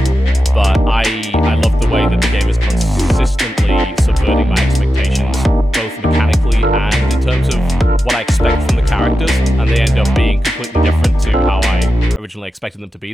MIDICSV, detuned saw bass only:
0, 0, Header, 1, 2, 480
1, 0, Start_track
1, 0, Tempo, 588235
1, 1333, Time_signature, 4, 2, 24, 8
1, 9923, End_track
2, 0, Start_track
2, 0, Title_t, "Detuned saw bass"
2, 0, Program_c, 0, 39
2, 0, Note_on_c, 0, 36, 97
2, 357, Note_off_c, 0, 36, 0
2, 372, Note_on_c, 0, 36, 93
2, 598, Note_off_c, 0, 36, 0
2, 1089, Note_on_c, 0, 39, 95
2, 1317, Note_off_c, 0, 39, 0
2, 1484, Note_on_c, 0, 34, 94
2, 1799, Note_off_c, 0, 34, 0
2, 1814, Note_on_c, 0, 34, 96
2, 2519, Note_off_c, 0, 34, 0
2, 2530, Note_on_c, 0, 34, 94
2, 2657, Note_off_c, 0, 34, 0
2, 3248, Note_on_c, 0, 36, 93
2, 3716, Note_off_c, 0, 36, 0
2, 3728, Note_on_c, 0, 36, 91
2, 4196, Note_off_c, 0, 36, 0
2, 4207, Note_on_c, 0, 36, 90
2, 4435, Note_off_c, 0, 36, 0
2, 4931, Note_on_c, 0, 39, 96
2, 5158, Note_off_c, 0, 39, 0
2, 5314, Note_on_c, 0, 31, 92
2, 5634, Note_off_c, 0, 31, 0
2, 5651, Note_on_c, 0, 36, 95
2, 6118, Note_off_c, 0, 36, 0
2, 6132, Note_on_c, 0, 29, 90
2, 6358, Note_off_c, 0, 29, 0
2, 6854, Note_on_c, 0, 38, 96
2, 7079, Note_off_c, 0, 38, 0
2, 7088, Note_on_c, 0, 36, 88
2, 7556, Note_off_c, 0, 36, 0
2, 7573, Note_on_c, 0, 36, 97
2, 8039, Note_off_c, 0, 36, 0
2, 8052, Note_on_c, 0, 36, 92
2, 8278, Note_off_c, 0, 36, 0
2, 8772, Note_on_c, 0, 39, 102
2, 8998, Note_off_c, 0, 39, 0
2, 9167, Note_on_c, 0, 34, 96
2, 9481, Note_off_c, 0, 34, 0
2, 9493, Note_on_c, 0, 34, 98
2, 9923, Note_off_c, 0, 34, 0
2, 9923, End_track
0, 0, End_of_file